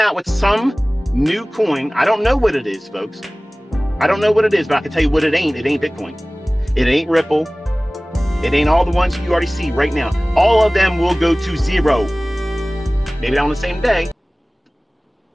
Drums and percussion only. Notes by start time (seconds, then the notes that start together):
0.28 kick, closed hi-hat
0.57 closed hi-hat
0.78 kick, closed hi-hat
1.06 kick, closed hi-hat
1.26 clap, closed hi-hat
1.55 closed hi-hat
1.76 closed hi-hat
2.05 closed hi-hat
2.25 kick, closed hi-hat
2.53 closed hi-hat
2.74 closed hi-hat
3.23 clap, closed hi-hat
3.52 closed hi-hat
3.73 kick, closed hi-hat
4.01 closed hi-hat
4.22 closed hi-hat
4.51 closed hi-hat
4.71 closed hi-hat
4.99 kick, closed hi-hat
5.20 clap, closed hi-hat
5.49 closed hi-hat
5.69 closed hi-hat
5.98 closed hi-hat
6.18 closed hi-hat
6.47 kick, closed hi-hat
6.68 kick, closed hi-hat
7.17 clap, closed hi-hat
7.46 closed hi-hat
7.65 kick, closed hi-hat
7.95 closed hi-hat
8.15 kick, closed hi-hat, crash
8.44 closed hi-hat
8.64 kick, closed hi-hat
8.93 kick, closed hi-hat
9.13 clap, closed hi-hat
9.42 closed hi-hat
9.63 closed hi-hat
9.92 closed hi-hat
10.11 kick, closed hi-hat
10.40 cross-stick, closed hi-hat
10.61 closed hi-hat
11.10 clap, closed hi-hat
11.39 closed hi-hat
11.59 kick, closed hi-hat
11.88 closed hi-hat
12.08 closed hi-hat
12.37 closed hi-hat
12.58 closed hi-hat
12.86 kick, closed hi-hat
13.07 clap, closed hi-hat
13.35 closed hi-hat
13.56 closed hi-hat
13.85 closed hi-hat
14.05 closed hi-hat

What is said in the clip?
out with some new coin. I don't know what it is, folks. I don't know what it is, but I can tell you what it ain't. It ain't Bitcoin. It ain't Ripple. It ain't all the ones that you already see right now. All of them will go to zero. Maybe not on the same day,